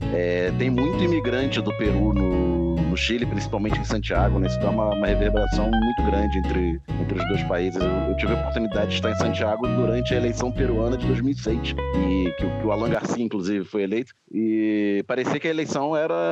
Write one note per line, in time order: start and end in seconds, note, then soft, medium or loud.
0.01 0.40 A1 medium
0.01 0.13 C#3 medium
0.01 0.14 E3 medium
0.01 0.14 A3 medium
0.01 0.14 C#4 medium
0.01 0.14 A4 medium
0.46 0.84 B1 medium
0.46 0.70 B2 medium
0.46 0.70 F#3 medium
0.46 0.70 A3 medium
0.46 0.70 D#4 medium
0.46 0.70 F#4 medium
0.78 1.25 B4 medium
0.92 1.32 G#1 medium
0.92 1.05 B2 medium
0.92 1.05 F#3 medium
0.92 1.05 A3 medium
0.92 1.05 D#4 medium
0.92 1.05 F#4 medium
1.25 1.69 C#5 medium
1.39 1.78 A1 medium
1.39 1.62 B2 medium
1.39 1.62 F#3 medium
1.39 1.62 A3 medium
1.39 1.63 D#4 medium
1.39 1.63 F#4 medium
1.70 2.15 C#5 loud
1.85 2.24 B1 medium
1.85 1.97 B2 medium
1.85 1.97 F#3 medium
1.85 1.97 A3 medium
1.85 1.97 D#4 medium
1.85 1.97 F#4 medium
2.16 3.65 C#5 medium
2.30 3.04 C#2 medium
2.30 2.54 C#3 medium
2.30 2.54 E3 medium
2.30 2.55 D#4 medium
2.30 2.55 G#4 medium
2.77 2.89 C#3 medium
2.77 2.89 E3 medium
2.77 2.89 D#4 medium
2.77 2.89 G#4 medium
3.22 3.61 G#1 medium
3.22 3.45 C#3 medium
3.22 3.46 E3 medium
3.22 3.46 D#4 medium
3.22 3.46 G#4 medium
3.68 4.07 A1 medium
3.68 3.81 C#3 medium
3.68 3.81 E3 medium
3.68 3.81 D#4 medium
3.68 3.81 G#4 medium
4.13 4.88 B1 medium
4.13 4.37 B2 medium
4.13 4.38 F#3 medium
4.13 4.38 A3 medium
4.13 4.84 D#4 medium
4.13 4.38 D#4 medium
4.13 4.84 F#4 soft
4.13 4.38 F#4 medium
4.13 4.84 A4 medium
4.13 4.84 B4 medium
4.46 4.91 D#5 medium
4.60 4.72 B2 medium
4.60 4.73 F#3 medium
4.60 4.73 A3 medium
4.60 4.73 D#4 medium
4.60 4.73 F#4 medium
4.92 5.39 D#5 medium
5.06 5.79 F#1 medium
5.06 5.29 B2 medium
5.06 5.29 F#3 medium
5.06 5.29 A3 medium
5.06 5.29 D#4 medium
5.06 5.29 F#4 medium
5.37 5.73 F#5 loud
5.52 5.64 B2 medium
5.52 5.64 F#3 medium
5.52 5.64 A3 medium
5.52 5.64 D#4 medium
5.52 5.64 F#4 medium
5.73 5.82 G5 medium
5.82 6.70 G#5 medium
5.97 6.71 C#2 medium
5.97 6.21 C#3 medium
5.97 6.21 E3 medium
5.97 6.21 B3 medium
5.97 6.25 C#4 medium
5.97 6.21 C#4 medium
5.97 6.25 E4 medium
5.97 6.26 G#4 medium
5.97 6.21 G#4 medium
5.97 6.26 B4 medium
6.44 6.56 C#3 medium
6.44 6.56 E3 medium
6.44 6.56 B3 medium
6.44 6.56 C#4 medium
6.44 6.56 G#4 medium
6.88 7.63 G#1 medium
6.88 7.11 C#3 medium
6.88 7.12 E3 medium
6.88 7.12 B3 medium
6.88 7.12 C#4 medium
6.88 7.12 G#4 medium
7.20 7.80 F#5 loud
7.34 7.46 C#3 medium
7.34 7.47 E3 medium
7.34 7.47 B3 medium
7.34 7.47 C#4 medium
7.34 7.47 G#4 medium
7.81 8.54 C#2 medium
7.81 8.04 C#3 medium
7.81 8.04 E3 medium
7.81 8.04 A#3 medium
7.81 8.52 C#4 medium
7.81 8.04 C#4 medium
7.81 8.52 E4 medium
7.81 8.52 F#4 medium
7.81 8.04 F#4 medium
7.81 8.52 A#4 medium
7.81 8.25 E5 loud
8.26 8.39 C#3 medium
8.26 8.39 E3 medium
8.26 8.39 A#3 medium
8.26 8.39 C#4 medium
8.26 8.39 F#4 medium
8.26 8.74 E5 medium
8.72 9.46 F#2 medium
8.72 8.96 C#3 medium
8.72 8.96 E3 medium
8.72 8.96 A#3 medium
8.72 8.96 C#4 medium
8.72 8.96 F#4 medium
8.72 9.04 C#5 medium
9.04 9.63 E5 loud
9.19 9.31 C#3 medium
9.19 9.31 E3 medium
9.19 9.31 A#3 medium
9.19 9.31 C#4 medium
9.19 9.31 F#4 medium
9.64 10.01 B1 medium
9.64 9.87 B2 medium
9.64 9.87 F#3 medium
9.64 9.87 B3 medium
9.64 9.87 D#4 medium
9.64 9.87 F#4 medium
9.64 10.97 D#5 medium
10.10 10.49 G#1 medium
10.10 10.22 B2 medium
10.10 10.22 F#3 medium
10.10 10.22 B3 medium
10.10 10.22 D#4 medium
10.10 10.22 F#4 medium
10.55 10.94 A1 medium
10.55 10.79 B2 medium
10.55 10.79 F#3 medium
10.55 10.79 B3 medium
10.55 10.79 D#4 medium
10.55 10.79 F#4 medium
10.87 11.00 B3 medium
10.87 11.00 D#4 medium
10.87 11.00 F#4 medium
10.87 11.01 B4 medium
11.01 11.41 B1 medium
11.01 11.14 B2 medium
11.01 11.14 F#3 medium
11.01 11.14 B3 medium
11.01 11.14 D#4 medium
11.01 11.14 F#4 medium
11.47 12.20 C#2 medium
11.47 11.71 C#3 soft
11.47 11.71 E3 medium
11.47 11.71 B3 medium
11.47 11.75 C#4 medium
11.47 11.71 C#4 medium
11.47 11.75 E4 medium
11.47 11.75 G#4 medium
11.47 11.71 G#4 medium
11.47 11.75 B4 medium
11.78 12.25 B4 medium
11.93 12.05 C#3 medium
11.93 12.06 E3 medium
11.93 12.06 B3 medium
11.93 12.06 C#4 medium
11.93 12.06 G#4 medium
12.26 12.67 C#5 medium
12.39 12.95 G#1 medium
12.39 12.62 C#3 medium
12.39 12.62 E3 medium
12.39 12.62 B3 medium
12.39 12.62 C#4 medium
12.39 12.63 G#4 medium
12.72 12.95 C#5 medium
12.85 12.95 C#3 medium
12.85 12.95 E3 medium
12.85 12.95 B3 medium
12.85 12.95 C#4 medium
12.85 12.95 G#4 medium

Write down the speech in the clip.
É, tem muito imigrante do Peru no, no Chile, principalmente em Santiago, né? Isso dá uma, uma reverberação muito grande entre, entre os dois países. Eu, eu, tive a oportunidade de estar em Santiago durante a eleição peruana de 2006, e que, que o Alan Garcia, inclusive, foi eleito, e parecia que a eleição era,